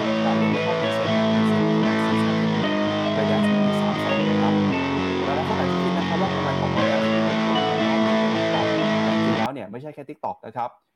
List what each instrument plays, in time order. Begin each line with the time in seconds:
0.01 distorted electric guitar A2 E3 A3
0.06 clean electric guitar C#5
0.42 clean electric guitar A4
0.53 distorted electric guitar A2 E3 A3, clean electric guitar B4
0.80 distorted electric guitar E3 A3, clean electric guitar C#5
1.05 distorted electric guitar A2 E3 A3, clean electric guitar E5
1.31 distorted electric guitar E3 A3
1.83 distorted electric guitar E3 A3
2.10 distorted electric guitar A2 E3 A3
2.61 distorted electric guitar G#2 D#3 G#3, clean electric guitar D#5
2.87 distorted electric guitar D#3 G#3
3.05 clean electric guitar E5
3.15 distorted electric guitar G#2 D#3 G#3
3.39 distorted electric guitar D#3 G#3
3.44 clean electric guitar D#5
3.92 distorted electric guitar D#3 G#3
4.09 clean electric guitar C#5
4.17 distorted electric guitar G#2 D#3 G#3, clean electric guitar B4
4.69 distorted electric guitar F#2 C#3 F#3, clean electric guitar A4
4.96 distorted electric guitar C#3 F#3
5.22 distorted electric guitar F#2 C#3 F#3
5.47 distorted electric guitar C#3 F#3
6.00 distorted electric guitar C#3 F#3
6.25 distorted electric guitar F#2 C#3 F#3
6.77 distorted electric guitar A2 E3 A3, clean electric guitar C#5
7.02 distorted electric guitar E3 A3
7.28 distorted electric guitar A2 E3 A3
7.55 distorted electric guitar E3 A3, clean electric guitar F#5
7.78 distorted electric guitar A2 E3, clean electric guitar E5
7.83 distorted electric guitar A3
8.06 distorted electric guitar E3 A3
8.32 distorted electric guitar A2 E3 A3
8.54 distorted electric guitar A3, clean electric guitar D#5
8.61 distorted electric guitar E3
8.79 distorted electric guitar A2, clean electric guitar E5
8.84 distorted electric guitar E3 A3
9.09 distorted electric guitar E3 A3
9.34 distorted electric guitar A2 E3 A3